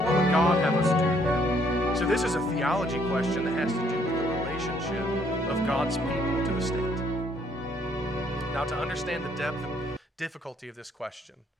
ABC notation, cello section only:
X:1
M:3/4
L:1/8
Q:1/4=148
K:Bm
V:1 name="Cello section" clef=bass
F,3 A, ^A, C | B,4 z2 | E,3 F, G,2 | ^A,2 E,3 z |
G,3 A, B,2 | C2 F,3 z | D,6- | D,6 |]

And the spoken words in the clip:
What would God have us do here? So, this is a theology question that has to do with the relationship of God's people to the state. Now, to understand the depth and difficulty of this question,